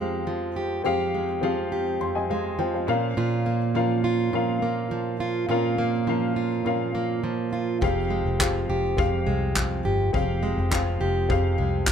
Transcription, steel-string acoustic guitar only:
0, 0, Header, 1, 2, 480
1, 0, Start_track
1, 0, Key_signature, -4, "minor"
1, 0, Tempo, 580833
1, 699, Time_signature, 4, 2, 24, 8
1, 9850, End_track
2, 0, Start_track
2, 0, Title_t, "Steel-string acoustic guitar"
2, 0, Program_c, 0, 25
2, 0, Note_on_c, 0, 41, 71
2, 0, Note_on_c, 0, 53, 64
2, 0, Note_on_c, 0, 56, 52
2, 0, Note_on_c, 0, 67, 55
2, 219, Note_off_c, 0, 53, 0
2, 222, Note_on_c, 0, 53, 61
2, 456, Note_off_c, 0, 67, 0
2, 466, Note_on_c, 0, 67, 57
2, 690, Note_off_c, 0, 41, 0
2, 697, Note_off_c, 0, 67, 0
2, 700, Note_on_c, 0, 41, 67
2, 707, Note_on_c, 0, 67, 55
2, 936, Note_off_c, 0, 56, 0
2, 946, Note_on_c, 0, 56, 52
2, 1178, Note_off_c, 0, 53, 0
2, 1182, Note_on_c, 0, 53, 60
2, 1412, Note_off_c, 0, 67, 0
2, 1422, Note_on_c, 0, 67, 53
2, 1650, Note_off_c, 0, 41, 0
2, 1660, Note_on_c, 0, 41, 75
2, 1897, Note_off_c, 0, 56, 0
2, 1907, Note_on_c, 0, 56, 54
2, 2135, Note_off_c, 0, 53, 0
2, 2139, Note_on_c, 0, 53, 59
2, 2381, Note_off_c, 0, 41, 0
2, 2382, Note_on_c, 0, 46, 71
2, 2430, Note_off_c, 0, 67, 0
2, 2433, Note_off_c, 0, 56, 0
2, 2611, Note_off_c, 0, 46, 0
2, 2621, Note_on_c, 0, 46, 77
2, 2625, Note_on_c, 0, 65, 60
2, 2860, Note_on_c, 0, 58, 54
2, 3097, Note_off_c, 0, 53, 0
2, 3100, Note_on_c, 0, 53, 58
2, 3337, Note_off_c, 0, 65, 0
2, 3340, Note_on_c, 0, 65, 56
2, 3570, Note_off_c, 0, 46, 0
2, 3580, Note_on_c, 0, 46, 69
2, 3811, Note_off_c, 0, 58, 0
2, 3821, Note_on_c, 0, 58, 52
2, 4056, Note_off_c, 0, 53, 0
2, 4059, Note_on_c, 0, 53, 59
2, 4296, Note_off_c, 0, 65, 0
2, 4300, Note_on_c, 0, 65, 60
2, 4524, Note_off_c, 0, 46, 0
2, 4534, Note_on_c, 0, 46, 72
2, 4536, Note_off_c, 0, 65, 0
2, 4539, Note_on_c, 0, 65, 57
2, 4770, Note_off_c, 0, 58, 0
2, 4780, Note_on_c, 0, 58, 54
2, 5014, Note_off_c, 0, 53, 0
2, 5018, Note_on_c, 0, 53, 64
2, 5255, Note_off_c, 0, 65, 0
2, 5258, Note_on_c, 0, 65, 58
2, 5493, Note_off_c, 0, 46, 0
2, 5503, Note_on_c, 0, 46, 64
2, 5732, Note_off_c, 0, 58, 0
2, 5742, Note_on_c, 0, 58, 51
2, 5976, Note_off_c, 0, 53, 0
2, 5980, Note_on_c, 0, 53, 55
2, 6217, Note_off_c, 0, 65, 0
2, 6220, Note_on_c, 0, 65, 60
2, 6457, Note_on_c, 0, 41, 73
2, 6460, Note_off_c, 0, 65, 0
2, 6463, Note_on_c, 0, 67, 59
2, 6464, Note_off_c, 0, 46, 0
2, 6511, Note_off_c, 0, 58, 0
2, 6697, Note_on_c, 0, 56, 49
2, 6939, Note_off_c, 0, 53, 0
2, 6943, Note_on_c, 0, 53, 58
2, 7176, Note_off_c, 0, 67, 0
2, 7186, Note_on_c, 0, 67, 56
2, 7407, Note_off_c, 0, 41, 0
2, 7417, Note_on_c, 0, 41, 71
2, 7647, Note_off_c, 0, 56, 0
2, 7657, Note_on_c, 0, 56, 52
2, 7891, Note_off_c, 0, 53, 0
2, 7895, Note_on_c, 0, 53, 62
2, 8131, Note_off_c, 0, 67, 0
2, 8141, Note_on_c, 0, 67, 60
2, 8366, Note_off_c, 0, 41, 0
2, 8373, Note_off_c, 0, 67, 0
2, 8376, Note_on_c, 0, 41, 70
2, 8383, Note_on_c, 0, 67, 62
2, 8607, Note_off_c, 0, 56, 0
2, 8617, Note_on_c, 0, 56, 52
2, 8848, Note_off_c, 0, 53, 0
2, 8851, Note_on_c, 0, 53, 62
2, 9086, Note_off_c, 0, 67, 0
2, 9096, Note_on_c, 0, 67, 58
2, 9326, Note_off_c, 0, 41, 0
2, 9336, Note_on_c, 0, 41, 71
2, 9561, Note_off_c, 0, 56, 0
2, 9571, Note_on_c, 0, 56, 56
2, 9803, Note_off_c, 0, 53, 0
2, 9807, Note_on_c, 0, 53, 57
2, 9850, Note_off_c, 0, 41, 0
2, 9850, Note_off_c, 0, 53, 0
2, 9850, Note_off_c, 0, 56, 0
2, 9850, Note_off_c, 0, 67, 0
2, 9850, End_track
0, 0, End_of_file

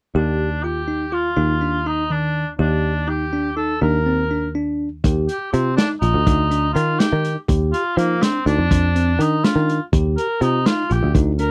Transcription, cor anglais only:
0, 0, Header, 1, 2, 480
1, 0, Start_track
1, 0, Key_signature, -3, "major"
1, 0, Tempo, 488599
1, 153, Time_signature, 5, 3, 24, 8
1, 11302, End_track
2, 0, Start_track
2, 0, Title_t, "Cor anglais"
2, 0, Program_c, 0, 69
2, 157, Note_on_c, 0, 62, 58
2, 625, Note_on_c, 0, 67, 68
2, 640, Note_off_c, 0, 62, 0
2, 1111, Note_on_c, 0, 65, 68
2, 1125, Note_off_c, 0, 67, 0
2, 1842, Note_on_c, 0, 63, 66
2, 1857, Note_off_c, 0, 65, 0
2, 2079, Note_on_c, 0, 62, 72
2, 2094, Note_off_c, 0, 63, 0
2, 2438, Note_off_c, 0, 62, 0
2, 2546, Note_on_c, 0, 62, 64
2, 3036, Note_on_c, 0, 67, 79
2, 3050, Note_off_c, 0, 62, 0
2, 3498, Note_off_c, 0, 67, 0
2, 3504, Note_on_c, 0, 69, 79
2, 3734, Note_off_c, 0, 69, 0
2, 3754, Note_on_c, 0, 70, 74
2, 4437, Note_off_c, 0, 70, 0
2, 5199, Note_on_c, 0, 67, 75
2, 5422, Note_off_c, 0, 67, 0
2, 5430, Note_on_c, 0, 60, 64
2, 5658, Note_off_c, 0, 60, 0
2, 5666, Note_on_c, 0, 62, 83
2, 5777, Note_off_c, 0, 62, 0
2, 5899, Note_on_c, 0, 63, 89
2, 6590, Note_off_c, 0, 63, 0
2, 6615, Note_on_c, 0, 65, 80
2, 6865, Note_on_c, 0, 67, 83
2, 6880, Note_off_c, 0, 65, 0
2, 7232, Note_off_c, 0, 67, 0
2, 7592, Note_on_c, 0, 65, 87
2, 7836, Note_on_c, 0, 58, 75
2, 7851, Note_off_c, 0, 65, 0
2, 8081, Note_on_c, 0, 60, 81
2, 8095, Note_off_c, 0, 58, 0
2, 8311, Note_off_c, 0, 60, 0
2, 8316, Note_on_c, 0, 62, 92
2, 9048, Note_on_c, 0, 63, 76
2, 9063, Note_off_c, 0, 62, 0
2, 9282, Note_on_c, 0, 65, 70
2, 9297, Note_off_c, 0, 63, 0
2, 9639, Note_off_c, 0, 65, 0
2, 9990, Note_on_c, 0, 70, 83
2, 10235, Note_on_c, 0, 63, 73
2, 10250, Note_off_c, 0, 70, 0
2, 10479, Note_on_c, 0, 65, 83
2, 10494, Note_off_c, 0, 63, 0
2, 10728, Note_on_c, 0, 67, 67
2, 10743, Note_off_c, 0, 65, 0
2, 10962, Note_off_c, 0, 67, 0
2, 11192, Note_on_c, 0, 70, 75
2, 11302, Note_off_c, 0, 70, 0
2, 11302, End_track
0, 0, End_of_file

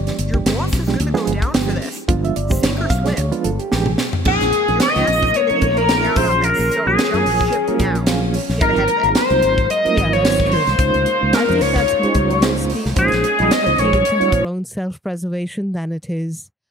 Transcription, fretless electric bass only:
0, 0, Header, 1, 3, 480
1, 0, Start_track
1, 0, Key_signature, -5, "minor"
1, 0, Tempo, 543478
1, 1844, Time_signature, 4, 2, 24, 8
1, 12760, End_track
2, 0, Start_track
2, 0, Title_t, "Fretless electric bass"
2, 0, Program_c, 0, 35
2, 168, Note_on_c, 0, 31, 87
2, 366, Note_off_c, 0, 31, 0
2, 405, Note_on_c, 0, 31, 101
2, 604, Note_off_c, 0, 31, 0
2, 645, Note_on_c, 0, 35, 85
2, 844, Note_off_c, 0, 35, 0
2, 886, Note_on_c, 0, 38, 101
2, 996, Note_off_c, 0, 38, 0
2, 1126, Note_on_c, 0, 31, 92
2, 1236, Note_off_c, 0, 31, 0
2, 1371, Note_on_c, 0, 31, 99
2, 1567, Note_off_c, 0, 31, 0
2, 1846, Note_on_c, 0, 31, 101
2, 2043, Note_off_c, 0, 31, 0
2, 2092, Note_on_c, 0, 31, 101
2, 2287, Note_off_c, 0, 31, 0
2, 2325, Note_on_c, 0, 31, 101
2, 2523, Note_off_c, 0, 31, 0
2, 2564, Note_on_c, 0, 35, 90
2, 2762, Note_off_c, 0, 35, 0
2, 2808, Note_on_c, 0, 38, 95
2, 2917, Note_off_c, 0, 38, 0
2, 3048, Note_on_c, 0, 31, 95
2, 3156, Note_off_c, 0, 31, 0
2, 3293, Note_on_c, 0, 33, 102
2, 3488, Note_off_c, 0, 33, 0
2, 3764, Note_on_c, 0, 34, 85
2, 3875, Note_off_c, 0, 34, 0
2, 3900, Note_on_c, 0, 34, 85
2, 3987, Note_off_c, 0, 34, 0
2, 4140, Note_on_c, 0, 34, 74
2, 4227, Note_off_c, 0, 34, 0
2, 4382, Note_on_c, 0, 37, 77
2, 4468, Note_off_c, 0, 37, 0
2, 4486, Note_on_c, 0, 34, 79
2, 4684, Note_off_c, 0, 34, 0
2, 4965, Note_on_c, 0, 34, 92
2, 5363, Note_off_c, 0, 34, 0
2, 5446, Note_on_c, 0, 34, 81
2, 5755, Note_off_c, 0, 34, 0
2, 5822, Note_on_c, 0, 34, 78
2, 5909, Note_off_c, 0, 34, 0
2, 6065, Note_on_c, 0, 34, 71
2, 6151, Note_off_c, 0, 34, 0
2, 6304, Note_on_c, 0, 42, 74
2, 6391, Note_off_c, 0, 42, 0
2, 6411, Note_on_c, 0, 34, 71
2, 6609, Note_off_c, 0, 34, 0
2, 6890, Note_on_c, 0, 34, 92
2, 7398, Note_off_c, 0, 34, 0
2, 7502, Note_on_c, 0, 34, 76
2, 7591, Note_off_c, 0, 34, 0
2, 7609, Note_on_c, 0, 32, 88
2, 7720, Note_off_c, 0, 32, 0
2, 7740, Note_on_c, 0, 32, 87
2, 7829, Note_off_c, 0, 32, 0
2, 7981, Note_on_c, 0, 32, 72
2, 8070, Note_off_c, 0, 32, 0
2, 8219, Note_on_c, 0, 36, 80
2, 8309, Note_off_c, 0, 36, 0
2, 8333, Note_on_c, 0, 32, 79
2, 8531, Note_off_c, 0, 32, 0
2, 8810, Note_on_c, 0, 32, 86
2, 9319, Note_off_c, 0, 32, 0
2, 9428, Note_on_c, 0, 36, 74
2, 9515, Note_off_c, 0, 36, 0
2, 9529, Note_on_c, 0, 37, 86
2, 9641, Note_off_c, 0, 37, 0
2, 9671, Note_on_c, 0, 37, 85
2, 9757, Note_off_c, 0, 37, 0
2, 9917, Note_on_c, 0, 37, 75
2, 10000, Note_off_c, 0, 37, 0
2, 10153, Note_on_c, 0, 41, 78
2, 10238, Note_off_c, 0, 41, 0
2, 10258, Note_on_c, 0, 37, 75
2, 10454, Note_off_c, 0, 37, 0
2, 10733, Note_on_c, 0, 37, 88
2, 11241, Note_off_c, 0, 37, 0
2, 11355, Note_on_c, 0, 36, 71
2, 11439, Note_off_c, 0, 36, 0
2, 11454, Note_on_c, 0, 34, 89
2, 11564, Note_off_c, 0, 34, 0
2, 11594, Note_on_c, 0, 34, 85
2, 11678, Note_off_c, 0, 34, 0
2, 11834, Note_on_c, 0, 34, 77
2, 11919, Note_off_c, 0, 34, 0
2, 12071, Note_on_c, 0, 37, 75
2, 12157, Note_off_c, 0, 37, 0
2, 12178, Note_on_c, 0, 34, 78
2, 12374, Note_off_c, 0, 34, 0
2, 12651, Note_on_c, 0, 34, 89
2, 12760, Note_off_c, 0, 34, 0
2, 12760, End_track
3, 0, Start_track
3, 0, Title_t, "Muted fretless electric bass strokes"
3, 4862, Note_on_c, 9, 29, 34
3, 4950, Note_off_c, 9, 29, 0
3, 6787, Note_on_c, 9, 29, 32
3, 6875, Note_off_c, 9, 29, 0
3, 8710, Note_on_c, 9, 29, 33
3, 8798, Note_off_c, 9, 29, 0
3, 10630, Note_on_c, 9, 29, 35
3, 10718, Note_off_c, 9, 29, 0
3, 12552, Note_on_c, 9, 29, 31
3, 12640, Note_off_c, 9, 29, 0
3, 12760, End_track
0, 0, End_of_file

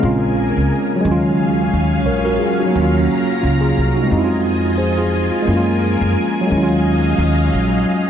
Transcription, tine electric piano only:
0, 0, Header, 1, 2, 480
1, 0, Start_track
1, 0, Tempo, 681818
1, 968, Time_signature, 4, 2, 24, 8
1, 5697, End_track
2, 0, Start_track
2, 0, Title_t, "Tine electric piano"
2, 0, Program_c, 0, 4
2, 0, Control_c, 0, 64, 127
2, 0, Note_on_c, 0, 56, 75
2, 0, Note_on_c, 0, 60, 71
2, 15, Note_on_c, 0, 61, 73
2, 18, Control_c, 0, 64, 0
2, 34, Note_on_c, 0, 65, 84
2, 157, Control_c, 0, 64, 127
2, 674, Note_on_c, 0, 54, 78
2, 702, Note_off_c, 0, 56, 0
2, 711, Note_on_c, 0, 56, 72
2, 721, Note_off_c, 0, 60, 0
2, 731, Note_off_c, 0, 61, 0
2, 736, Control_c, 0, 64, 0
2, 741, Note_off_c, 0, 65, 0
2, 748, Note_on_c, 0, 61, 69
2, 785, Note_on_c, 0, 65, 88
2, 841, Control_c, 0, 64, 127
2, 1227, Note_off_c, 0, 65, 0
2, 1449, Note_on_c, 0, 73, 66
2, 1454, Note_on_c, 0, 70, 55
2, 1574, Note_off_c, 0, 70, 0
2, 1580, Note_off_c, 0, 73, 0
2, 1583, Note_on_c, 0, 70, 76
2, 1586, Note_on_c, 0, 66, 65
2, 1681, Note_off_c, 0, 70, 0
2, 1683, Note_off_c, 0, 66, 0
2, 1683, Note_on_c, 0, 68, 68
2, 1690, Note_on_c, 0, 65, 59
2, 1817, Note_off_c, 0, 68, 0
2, 1820, Note_off_c, 0, 65, 0
2, 1826, Note_on_c, 0, 66, 63
2, 1830, Note_on_c, 0, 63, 54
2, 1863, Note_off_c, 0, 54, 0
2, 1871, Note_on_c, 0, 54, 77
2, 1895, Note_off_c, 0, 56, 0
2, 1907, Note_on_c, 0, 58, 71
2, 1914, Note_off_c, 0, 61, 0
2, 1937, Control_c, 0, 64, 0
2, 1945, Note_on_c, 0, 61, 72
2, 1981, Note_on_c, 0, 65, 84
2, 2054, Note_off_c, 0, 66, 0
2, 2054, Control_c, 0, 64, 127
2, 2056, Note_off_c, 0, 63, 0
2, 2396, Note_off_c, 0, 65, 0
2, 2400, Note_off_c, 0, 61, 0
2, 2404, Note_on_c, 0, 65, 60
2, 2409, Note_on_c, 0, 61, 53
2, 2537, Note_off_c, 0, 65, 0
2, 2540, Note_off_c, 0, 61, 0
2, 2541, Note_on_c, 0, 68, 73
2, 2546, Note_on_c, 0, 65, 65
2, 2772, Note_off_c, 0, 68, 0
2, 2774, Note_off_c, 0, 65, 0
2, 2785, Note_on_c, 0, 66, 65
2, 2790, Note_on_c, 0, 63, 57
2, 2830, Note_on_c, 0, 56, 82
2, 2840, Note_off_c, 0, 54, 0
2, 2858, Note_off_c, 0, 58, 0
2, 2867, Note_on_c, 0, 60, 78
2, 2896, Note_off_c, 0, 63, 0
2, 2896, Control_c, 0, 64, 0
2, 2904, Note_on_c, 0, 63, 79
2, 2941, Note_on_c, 0, 64, 76
2, 2967, Note_off_c, 0, 64, 0
2, 2987, Note_on_c, 0, 65, 90
2, 3014, Note_off_c, 0, 66, 0
2, 3022, Control_c, 0, 64, 127
2, 3364, Note_on_c, 0, 72, 64
2, 3370, Note_on_c, 0, 68, 59
2, 3409, Note_off_c, 0, 65, 0
2, 3496, Note_off_c, 0, 68, 0
2, 3497, Note_off_c, 0, 72, 0
2, 3505, Note_on_c, 0, 68, 76
2, 3509, Note_on_c, 0, 65, 64
2, 3733, Note_off_c, 0, 68, 0
2, 3735, Note_off_c, 0, 65, 0
2, 3746, Note_on_c, 0, 65, 65
2, 3799, Note_off_c, 0, 56, 0
2, 3817, Note_on_c, 0, 56, 79
2, 3818, Note_off_c, 0, 60, 0
2, 3837, Note_off_c, 0, 63, 0
2, 3838, Note_on_c, 0, 58, 71
2, 3856, Note_on_c, 0, 61, 75
2, 3858, Control_c, 0, 64, 0
2, 3873, Note_on_c, 0, 64, 69
2, 3911, Note_off_c, 0, 65, 0
2, 3913, Note_off_c, 0, 64, 0
2, 3920, Note_on_c, 0, 65, 85
2, 3970, Control_c, 0, 64, 127
2, 4513, Note_on_c, 0, 54, 79
2, 4540, Note_off_c, 0, 56, 0
2, 4549, Note_on_c, 0, 56, 70
2, 4563, Note_off_c, 0, 58, 0
2, 4572, Note_off_c, 0, 61, 0
2, 4578, Control_c, 0, 64, 0
2, 4585, Note_on_c, 0, 61, 77
2, 4604, Note_off_c, 0, 65, 0
2, 4623, Note_on_c, 0, 64, 70
2, 4648, Note_off_c, 0, 64, 0
2, 4669, Note_on_c, 0, 65, 91
2, 4710, Control_c, 0, 64, 127
2, 5697, Note_off_c, 0, 54, 0
2, 5697, Note_off_c, 0, 56, 0
2, 5697, Note_off_c, 0, 61, 0
2, 5697, Note_off_c, 0, 65, 0
2, 5697, End_track
0, 0, End_of_file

